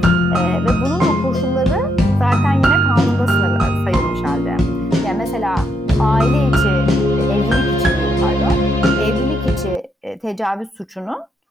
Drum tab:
HH |xxxxxx|xxxxxx|xxxxxx|xxxxxx|
SD |---o--|---o--|---o--|---o--|
BD |o-o--o|o-o--o|o-o--o|o-o--o|

HH |xxxxxx|
SD |---o--|
BD |o-o--o|